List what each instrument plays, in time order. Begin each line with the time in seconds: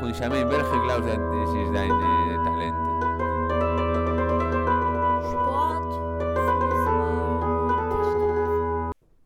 Already playing: santur E5 G#5
0.00 double bass E2
0.30 santur D5
0.48 santur D5
0.52 santur C5
0.70 santur E4
1.90 santur B4
2.02 santur E4
2.72 double bass E2
3.01 santur B4
3.19 santur C5
3.49 santur D5
3.60 santur E5
3.78 santur D5
3.94 santur E5
4.06 santur D5
4.18 santur C5
4.29 santur D5
4.40 santur E5
4.52 santur C5
4.67 santur B4
4.81 santur B4
4.88 santur B4
4.94 santur B4
5.02 santur B4
5.09 santur B4
5.16 santur B4
5.24 santur B4
5.33 santur B4
5.40 santur B4
5.44 double bass E2, santur B4
5.54 santur B4
5.62 santur B4
5.69 santur B4
6.20 santur D5
6.36 santur C5
6.48 santur B4
6.61 santur C5
6.71 santur B4
6.86 santur A4
7.41 santur G#4
7.69 santur B4
7.78 santur A4
7.91 santur G#4
8.00 santur G#4
8.06 santur G#4
8.15 santur G#4
8.21 double bass E2, santur G#4
8.29 santur G#4
8.36 santur G#4
8.45 santur G#4